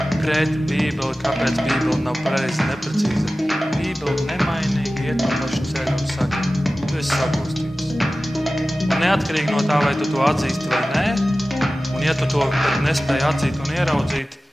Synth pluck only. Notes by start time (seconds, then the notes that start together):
0.00 C#3
0.12 D#3
0.23 D#4
0.34 D#3
0.46 D#3
0.57 D#3
0.68 F#3
0.91 D#3
1.02 D#3
1.25 D#3
1.36 A#3
1.47 D#3
1.58 D#3
1.70 D#3
1.81 D#4
1.92 D#3
2.03 D#3
2.15 D#3
2.26 F#3
2.49 D#3
2.60 D#3
2.82 D#3
2.94 G#3
3.05 D#3
3.16 D#3
3.27 D#3
3.39 D#4
3.50 D#3
3.61 D#3
3.73 C3
3.84 D#3
4.07 C3
4.18 C3
4.40 C3
4.52 G3
4.63 C3
4.74 C3
4.85 G4
4.97 C3
5.08 A#3
5.19 C4
5.31 D#4
5.53 C#3
5.64 D#3
5.87 C#3
5.98 C#3
6.21 C#3
6.32 F#3
6.43 C#3
6.55 C#3
6.66 C#3
6.77 C#4
6.88 C#3
7.00 C#3
7.11 C#3
7.22 D#3
7.45 D#3
7.56 D#3
7.79 D#3
7.90 A#3
8.01 D#3
8.12 D#3
8.24 D#3
8.35 D#4
8.46 D#3
8.58 D#3
8.69 D#3
8.80 F#3
9.03 D#3
9.14 D#3
9.37 D#3
9.48 G#3
9.59 D#3
9.70 D#3
9.82 D#3
9.93 D#4
10.04 D#3
10.16 D#3
10.27 D#3
10.38 F#3
10.61 D#3
10.72 D#3
10.94 C3
11.06 G3
11.17 C3
11.28 C3
11.40 C3
11.51 C4
11.62 C3
11.73 C3
11.85 C3
11.96 D#3
12.19 C3
12.30 C3
12.52 C3
12.64 G3
12.75 C#3
12.86 C#3
12.97 C#3
13.09 C#4
13.20 C#3
13.31 C#3
13.43 C#3
13.54 D#3
13.76 C#3
13.88 C#3
14.10 C#3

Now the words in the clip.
pret Bībeli, kāpēc Bībele nav pareiza, neprecīza, Bībele nemainīgi iet to pašu ceļu un saka, tu esi sagūstīts. Un neatkarīgi no tā, vai tu to atzīsti vai nē, un ja tu to pat nespēji atzīt un ieraudzīt,